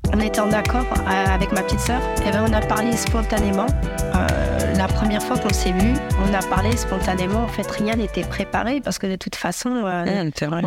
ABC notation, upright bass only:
X:1
M:4/4
L:1/16
Q:1/4=99
K:Em
V:1 name="Upright bass" clef=bass
E,, z4 z E,, z4 B,,, z2 G,, z | E,, z4 z E,, z E,,, z D,, E,,4- E,, | B,,, z4 z B,,, z4 F,,, z2 D,, z | B,,, z4 z B,,, z F,,, z A,,, B,,,2 A,,,2 D,, |]